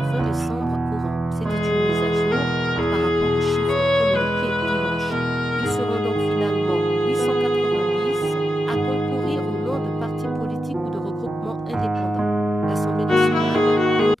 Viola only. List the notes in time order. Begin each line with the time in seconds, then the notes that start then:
Already playing: B4
1.46 G#4
2.32 A#4
2.78 G#4
3.69 C#5
4.15 B4
5.11 A#4
5.64 G#4
13.09 F#4
13.33 E4
13.55 G#4
13.78 F#4
13.99 G#4